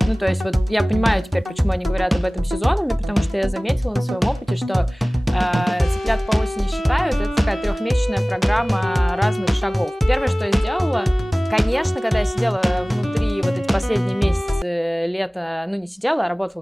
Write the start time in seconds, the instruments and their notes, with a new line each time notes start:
0.01 analog synth bass F#1, synth arpeggio sound F#3, kick, snare, closed hi-hat
0.14 closed hi-hat
0.27 analog synth bass F#2, synth arpeggio sound F#3, snare, closed hi-hat
0.40 synth arpeggio sound F#4, closed hi-hat
0.53 analog synth bass F#1, synth arpeggio sound F#3, kick, closed hi-hat
0.67 closed hi-hat
0.80 analog synth bass F#2, synth arpeggio sound F#4, closed hi-hat
0.93 synth arpeggio sound F#3, kick, closed hi-hat
1.06 analog synth bass F#1, synth arpeggio sound F#3, kick, snare, closed hi-hat
1.19 closed hi-hat
1.32 analog synth bass F#2, synth arpeggio sound C#4, closed hi-hat
1.45 synth arpeggio sound F#4, closed hi-hat
1.58 analog synth bass E2, synth arpeggio sound E3, kick, closed hi-hat
1.72 closed hi-hat
1.85 analog synth bass E1, synth arpeggio sound E4, closed hi-hat
1.98 synth arpeggio sound E4, closed hi-hat
2.11 analog synth bass E2, synth arpeggio sound E3, kick, snare, closed hi-hat
2.24 closed hi-hat
2.37 analog synth bass E1, synth arpeggio sound E3, closed hi-hat
2.51 synth arpeggio sound E4, closed hi-hat
2.64 analog synth bass E2, synth arpeggio sound E3, kick, closed hi-hat
2.77 closed hi-hat
2.90 analog synth bass E1, synth arpeggio sound E4, closed hi-hat
3.03 synth arpeggio sound E3, closed hi-hat
3.16 analog synth bass E2, synth arpeggio sound E3, kick, snare, closed hi-hat
3.30 closed hi-hat
3.43 analog synth bass E1, synth arpeggio sound B3, closed hi-hat
3.56 synth arpeggio sound E4, closed hi-hat
3.69 analog synth bass B1, synth arpeggio sound B2, kick, closed hi-hat
3.82 closed hi-hat
3.95 analog synth bass B2, synth arpeggio sound B3, closed hi-hat
4.09 synth arpeggio sound B3, closed hi-hat
4.22 analog synth bass B1, synth arpeggio sound B2, kick, snare, closed hi-hat
4.35 closed hi-hat
4.48 analog synth bass B2, synth arpeggio sound B2, snare, closed hi-hat
4.61 synth arpeggio sound B3, closed hi-hat
4.75 analog synth bass B1, synth arpeggio sound B2, kick, closed hi-hat
4.88 closed hi-hat
5.01 analog synth bass B2, synth arpeggio sound B2, snare, closed hi-hat
5.14 synth arpeggio sound B2, kick, closed hi-hat
5.27 analog synth bass B1, synth arpeggio sound B2, kick, snare, closed hi-hat
5.40 snare, closed hi-hat
5.53 analog synth bass B2, synth arpeggio sound E3, snare, closed hi-hat
5.67 synth arpeggio sound A2, snare, closed hi-hat
5.80 analog synth bass E2, alto saxophone G4, kick, closed hi-hat, crash
5.93 closed hi-hat
6.06 analog synth bass E1, open hi-hat
6.19 closed hi-hat
6.32 analog synth bass E2, alto saxophone G4, kick, snare, clap, closed hi-hat
6.46 closed hi-hat
6.59 analog synth bass E1, open hi-hat
6.72 alto saxophone E4, closed hi-hat
6.85 analog synth bass E2, kick, closed hi-hat
6.98 closed hi-hat, high tom
7.11 analog synth bass E1, alto saxophone D4, open hi-hat
7.25 closed hi-hat
7.38 analog synth bass E2, kick, snare, clap, closed hi-hat
7.51 alto saxophone E4, closed hi-hat
7.64 analog synth bass E1, open hi-hat
7.77 closed hi-hat
7.90 analog synth bass A1, alto saxophone B4, kick, closed hi-hat
8.04 closed hi-hat
8.17 analog synth bass A2, open hi-hat
8.30 closed hi-hat
8.43 analog synth bass A1, alto saxophone B4, kick, snare, clap, closed hi-hat
8.56 closed hi-hat, high tom
8.69 analog synth bass A2, snare, open hi-hat
8.82 alto saxophone G4, closed hi-hat, high tom
8.96 analog synth bass A1, kick, closed hi-hat
9.09 closed hi-hat
9.22 analog synth bass A2, alto saxophone F#4, open hi-hat, high tom
9.35 closed hi-hat
9.48 analog synth bass A1, kick, snare, clap, closed hi-hat
9.61 alto saxophone G4, closed hi-hat
9.74 analog synth bass A2, open hi-hat
9.88 closed hi-hat
10.01 analog synth bass F#1, alto saxophone A4, kick, closed hi-hat
10.14 closed hi-hat
10.27 analog synth bass F#2, open hi-hat
10.40 closed hi-hat
10.53 analog synth bass F#1, alto saxophone A4, kick, snare, clap, closed hi-hat
10.67 closed hi-hat
10.79 analog synth bass F#2, open hi-hat
10.93 alto saxophone F#4, closed hi-hat
11.06 analog synth bass F#1, kick, closed hi-hat
11.19 closed hi-hat, high tom
11.32 analog synth bass F#2, alto saxophone E4, open hi-hat
11.45 closed hi-hat
11.59 analog synth bass F#1, kick, snare, clap, closed hi-hat
11.72 alto saxophone F#4, closed hi-hat
11.85 analog synth bass F#2, open hi-hat
11.98 closed hi-hat
12.11 analog synth bass B1, alto saxophone F#4, kick, closed hi-hat
12.24 closed hi-hat
12.38 analog synth bass B2, open hi-hat
12.51 closed hi-hat
12.64 analog synth bass B1, alto saxophone F#4, kick, snare, clap, closed hi-hat
12.77 closed hi-hat, high tom
12.90 analog synth bass B2, snare, open hi-hat
13.03 alto saxophone D4, closed hi-hat, high tom
13.17 analog synth bass B1, kick, closed hi-hat
13.30 closed hi-hat
13.43 analog synth bass B2, alto saxophone C#4, open hi-hat, high tom
13.56 closed hi-hat
13.69 analog synth bass B1, kick, snare, clap, closed hi-hat
13.82 alto saxophone B3, closed hi-hat
13.96 analog synth bass B2, open hi-hat
14.09 closed hi-hat
14.22 analog synth bass E2, synth arpeggio sound E3, alto saxophone G4, kick, closed hi-hat
14.35 closed hi-hat
14.48 analog synth bass E1, synth arpeggio sound E4, open hi-hat